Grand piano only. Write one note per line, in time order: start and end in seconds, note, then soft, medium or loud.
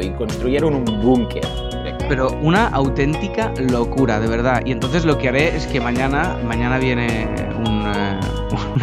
0.00 0.89 C#3 medium
0.00 0.29 G#3 medium
0.00 0.30 F4 medium
0.00 0.88 B4 medium
0.00 0.02 C#5 medium
0.00 0.23 C#5 medium
0.00 0.87 D#5 medium
0.29 0.51 G#3 medium
0.29 0.51 F4 medium
0.29 0.52 C#5 medium
0.57 0.79 G#3 loud
0.57 0.79 F4 medium
0.57 0.80 A#4 loud
0.86 1.68 B2 medium
0.86 1.08 B3 medium
0.86 1.08 F#4 medium
0.86 1.08 D#5 medium
1.14 1.36 B3 medium
1.14 1.36 F#4 medium
1.14 1.36 D#5 medium
1.43 1.64 B3 medium
1.43 1.65 F#4 medium
1.43 1.65 C#5 medium
1.71 1.93 B3 medium
1.71 1.93 F#4 medium
1.71 1.93 C#5 medium
2.00 2.21 B3 medium
2.00 2.21 F#4 medium
2.00 2.22 D#5 medium
2.28 2.49 B3 medium
2.28 2.50 F#4 medium
2.28 2.50 D#5 medium
2.56 2.78 B3 medium
2.56 2.78 F#4 medium
2.56 2.78 D#5 medium
2.85 3.66 A#2 medium
2.85 3.30 A#3 medium
2.85 3.30 F4 medium
2.85 3.31 C#5 medium
3.41 3.62 A#3 medium
3.41 3.63 F4 medium
3.41 3.63 A#4 medium
3.69 3.91 A#3 medium
3.69 3.91 F4 medium
3.69 3.91 A#4 medium
3.97 4.19 A#3 medium
3.97 4.19 F4 medium
3.97 4.19 C#5 loud
4.25 4.47 A#3 medium
4.25 4.47 F4 medium
4.25 4.48 D#5 medium
4.54 4.76 A#3 medium
4.54 4.76 F4 medium
4.54 4.76 C#5 medium
4.82 5.04 A#3 medium
4.82 5.04 F4 medium
4.82 5.04 D#5 medium
5.10 5.32 A#3 medium
5.10 5.32 F4 medium
5.10 5.32 C#5 loud
5.39 6.20 B2 medium
5.39 5.60 B3 medium
5.39 5.61 D#4 medium
5.39 5.61 C#5 medium
5.66 5.88 B3 medium
5.66 5.89 D#4 medium
5.66 5.89 G#4 medium
5.95 6.17 B3 medium
5.95 6.17 D#4 medium
5.95 6.18 C#5 medium
6.23 6.45 B3 medium
6.23 6.46 D#4 medium
6.23 6.46 C#5 medium
6.52 6.74 B3 medium
6.52 6.74 D#4 medium
6.52 6.74 A#4 medium
6.80 7.02 B3 medium
6.80 7.02 D#4 medium
6.80 7.03 B4 medium
7.08 7.30 B3 medium
7.08 7.30 D#4 medium
7.08 7.30 D#5 medium
7.37 7.59 B3 medium
7.37 7.59 D#4 medium
7.37 7.59 C#5 medium
7.65 8.47 G#2 medium
7.65 7.87 G#3 medium
7.65 7.87 D#4 medium
7.65 7.88 B4 medium
7.94 8.15 G#3 medium
7.94 8.16 D#4 medium
7.94 8.16 B4 medium
8.22 8.44 G#3 medium
8.22 8.44 D#4 medium
8.22 8.44 B4 medium
8.51 8.72 G#3 medium
8.51 8.73 D#4 medium
8.51 8.73 B4 medium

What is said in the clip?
y construyeron un búnker directamente. Pero una auténtica locura, de verdad. Y entonces lo que haré es que mañana, mañana viene un, eh, un